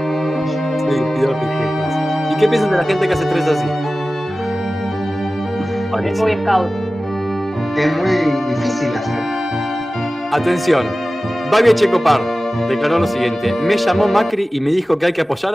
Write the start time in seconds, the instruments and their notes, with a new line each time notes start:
Already playing: cello D#3, viola D#4, violin G4 C5
0.35 viola C4, violin D#4
0.87 viola D#4, violin G4
1.37 viola D#4, violin G4 G5
1.86 viola C#4, violin D#4
2.36 viola D#4, violin G4
2.84 cello D3, viola F#4, violin A4 F#5
3.34 viola D4, violin F#4
3.84 viola F#4, violin A4 A5
4.36 cello G2, viola A#3, violin A#4 G5
4.91 viola D4, violin G4
5.44 viola A#3, violin A#4
5.98 viola D4, violin A#4
6.49 viola A#3, violin A4
7.02 viola D4, violin G4
7.54 cello A#2, viola D4, violin F4 D5
8.05 cello A#2, viola D4, violin F4
8.56 cello A#2, viola D4, violin F4
9.03 cello A#2, viola D4, violin F4 G5
9.51 cello A#2, viola D4, violin F4
9.93 cello A#2, viola D4, violin F4 F5
10.36 cello A2, viola C4, violin F4 D#5
10.80 cello A2, viola C4, violin F4
11.23 cello A2, viola C4, violin F4
11.66 cello A#2, viola A#3, violin F4 D5
12.09 cello A#2, viola A#3, violin F4
12.53 cello A#2, viola A#3, violin F4
12.96 cello G2, viola A#3, violin D5
13.02 violin F4
13.44 cello G2, viola A#3, violin F4
13.93 cello G2, viola A#3, violin F4